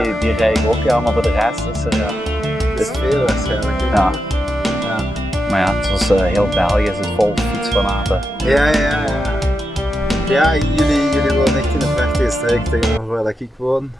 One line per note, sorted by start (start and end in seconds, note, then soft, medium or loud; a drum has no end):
0.00 2.58 D3 medium
0.00 2.57 F3 medium
0.00 2.56 A3 medium
0.00 0.76 D4 loud
0.00 5.29 E5 medium
0.05 closed hi-hat soft
0.22 0.35 D2 medium
0.22 0.32 E4 medium
0.22 closed hi-hat medium
0.39 0.52 D2 medium
0.39 0.49 F4 medium
0.39 closed hi-hat soft
0.56 0.69 D2 loud
0.56 0.66 D4 medium
0.56 snare loud
0.56 closed hi-hat medium
0.73 0.86 D2 medium
0.73 0.88 E4 medium
0.73 closed hi-hat soft
0.90 1.03 D2 medium
0.90 1.79 D4 medium
0.90 closed hi-hat medium
1.07 1.20 D2 medium
1.07 1.13 F4 medium
1.07 closed hi-hat soft
1.24 1.37 D2 loud
1.24 1.30 D4 medium
1.24 kick loud
1.24 closed hi-hat medium
1.41 1.56 E4 medium
1.41 closed hi-hat soft
1.58 1.71 A1 medium
1.58 1.68 F4 medium
1.58 closed hi-hat medium
1.75 1.88 D2 medium
1.75 closed hi-hat soft
1.92 2.05 D2 loud
1.92 2.96 A3 medium
1.92 2.07 D4 loud
1.92 snare loud
1.92 closed hi-hat medium
2.09 2.25 E4 medium
2.09 closed hi-hat soft
2.26 2.39 D2 loud
2.26 2.36 F4 loud
2.26 closed hi-hat soft
2.43 2.56 D2 medium
2.43 2.59 D4 loud
2.43 closed hi-hat soft
2.60 2.74 C2 loud
2.60 5.30 C3 medium
2.60 5.30 E3 medium
2.60 5.30 G3 medium
2.60 2.71 C4 medium
2.60 kick loud
2.60 closed hi-hat medium
2.78 closed hi-hat soft
2.94 3.08 C2 medium
2.94 3.54 D4 medium
2.94 3.05 E4 medium
2.94 closed hi-hat medium
3.11 3.25 C2 medium
3.11 3.22 G4 medium
3.11 closed hi-hat soft
3.28 3.42 A#1 loud
3.28 3.39 C4 medium
3.28 snare loud
3.28 closed hi-hat medium
3.46 3.59 C2 medium
3.46 3.61 E4 loud
3.46 closed hi-hat soft
3.63 3.76 C2 medium
3.63 4.22 C4 medium
3.63 closed hi-hat medium
3.80 3.93 C2 medium
3.80 3.86 G4 medium
3.80 closed hi-hat soft
3.97 4.10 C2 loud
3.97 4.03 C4 medium
3.97 kick loud
3.97 closed hi-hat medium
4.14 4.29 E4 medium
4.14 closed hi-hat soft
4.31 4.44 C2 medium
4.31 5.19 D4 loud
4.31 4.41 G4 medium
4.31 kick medium
4.31 closed hi-hat medium
4.48 4.61 C2 medium
4.48 closed hi-hat soft
4.65 4.78 C2 loud
4.65 4.80 C4 loud
4.65 snare loud
4.65 closed hi-hat medium
4.82 4.97 E4 loud
4.82 closed hi-hat soft
4.99 5.12 C2 loud
4.99 5.09 G4 loud
4.99 closed hi-hat soft
5.16 5.29 C2 medium
5.16 5.31 C4 loud
5.16 closed hi-hat soft
5.33 5.46 A#1 loud
5.33 8.03 D3 medium
5.33 8.03 F3 medium
5.33 8.03 A#3 medium
5.33 5.43 D4 medium
5.33 6.22 D4 loud
5.33 8.03 F4 medium
5.33 kick loud
5.33 closed hi-hat medium
5.50 closed hi-hat soft
5.67 5.80 A#1 medium
5.67 5.77 F4 medium
5.67 closed hi-hat medium
5.84 5.97 A#1 medium
5.84 5.94 A#4 medium
5.84 closed hi-hat soft
6.01 6.14 A#1 loud
6.01 6.12 D4 medium
6.01 snare loud
6.01 closed hi-hat medium
6.18 6.32 A#1 medium
6.18 6.34 F4 medium
6.18 closed hi-hat soft
6.35 6.49 A#1 medium
6.35 7.24 D4 medium
6.35 closed hi-hat medium
6.52 6.66 A#1 medium
6.52 6.59 A#4 medium
6.52 closed hi-hat soft
6.69 6.83 A#1 loud
6.69 6.76 D4 medium
6.69 kick loud
6.69 closed hi-hat medium
6.86 7.02 F4 medium
6.86 closed hi-hat soft
7.03 7.17 F2 medium
7.03 7.14 A#4 medium
7.03 closed hi-hat medium
7.21 7.34 A#1 medium
7.21 closed hi-hat soft
7.37 7.51 A#1 loud
7.37 8.26 A#3 loud
7.37 7.53 D4 loud
7.37 snare loud
7.37 closed hi-hat medium
7.55 7.70 F4 medium
7.55 closed hi-hat soft
7.72 7.85 A#1 medium
7.72 7.82 A#4 loud
7.72 closed hi-hat soft
7.89 8.02 A#1 medium
7.89 8.04 D4 loud
7.89 closed hi-hat soft
8.06 8.19 A2 loud
8.06 10.76 C3 medium
8.06 9.41 G3 medium
8.06 9.41 A3 medium
8.06 8.16 C4 medium
8.06 10.76 E4 medium
8.06 kick loud
8.06 closed hi-hat medium
8.23 closed hi-hat soft
8.40 8.53 A1 loud
8.40 9.10 A3 medium
8.40 8.50 E4 medium
8.40 closed hi-hat medium
8.57 8.70 A1 medium
8.57 8.67 G4 medium
8.57 closed hi-hat soft
8.74 8.87 G1 loud
8.74 8.84 C4 medium
8.74 snare loud
8.74 closed hi-hat medium
8.91 9.04 A1 medium
8.91 9.06 E4 loud
8.91 closed hi-hat soft
9.08 9.21 A1 medium
9.08 9.68 G3 medium
9.08 closed hi-hat medium
9.25 9.38 A1 medium
9.25 9.31 G4 medium
9.25 closed hi-hat soft
9.42 9.55 C2 loud
9.42 10.77 E3 medium
9.42 10.77 G3 medium
9.42 9.48 C4 medium
9.42 kick loud
9.42 closed hi-hat medium
9.42 swell medium
9.59 9.74 E4 medium
9.59 closed hi-hat soft
9.76 9.89 C2 medium
9.76 10.65 G3 loud
9.76 9.86 G4 medium
9.76 kick medium
9.76 closed hi-hat medium
9.93 10.07 C2 medium
9.93 closed hi-hat soft
10.10 10.24 G1 loud
10.10 10.26 C4 loud
10.10 snare loud
10.10 closed hi-hat medium
10.10 high tom medium
10.27 10.43 E4 loud
10.27 closed hi-hat soft
10.27 high tom medium
10.44 10.58 C2 loud
10.44 10.55 G4 loud
10.44 closed hi-hat soft
10.61 10.75 G1 medium
10.61 10.77 C4 loud
10.61 closed hi-hat soft
10.61 mid tom medium
10.78 10.92 D2 loud
10.78 12.98 D3 medium
10.78 12.98 F3 medium
10.78 12.98 A3 medium
10.78 11.67 D4 loud
10.78 10.89 D4 medium
10.78 12.98 F4 medium
10.78 11.67 D5 loud
10.78 kick loud
10.78 closed hi-hat loud
10.78 crash loud
10.96 closed hi-hat soft
11.12 11.26 D2 loud
11.12 11.23 F4 medium
11.12 closed hi-hat medium
11.29 11.43 D2 medium
11.29 11.40 A4 medium
11.29 closed hi-hat soft
11.47 11.60 D2 loud
11.47 11.57 D4 medium
11.47 snare loud
11.47 closed hi-hat loud
11.64 11.77 D2 medium
11.64 11.79 F4 loud
11.64 closed hi-hat soft
11.80 11.94 D2 medium
11.80 12.69 D4 loud
11.80 12.69 D5 loud
11.80 open hi-hat medium
11.98 12.11 D2 medium
11.98 12.04 A4 medium
11.98 closed hi-hat soft
12.15 12.28 D2 loud
12.15 12.21 D4 medium
12.15 kick loud
12.15 closed hi-hat loud
12.32 12.47 F4 medium
12.32 closed hi-hat soft
12.49 12.62 A1 medium
12.49 12.59 A4 loud
12.49 closed hi-hat medium
12.66 12.79 D2 medium
12.66 closed hi-hat soft
12.83 12.96 D2 loud
12.83 12.98 A3 medium
12.83 12.98 D4 loud
12.83 12.98 A4 loud
12.83 snare loud
12.83 closed hi-hat medium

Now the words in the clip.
Die, die rijd ik ook, ja, maar voor de rest is er... Ja. Het is veel waarschijnlijk, hè, Ja. Ja. Maar ja, zoals eh, heel België is het vol fietsfanaten. Ja, ja, ja. Ja, jullie, jullie wonen echt in een prachtige streek tegenover waar dat ik woon.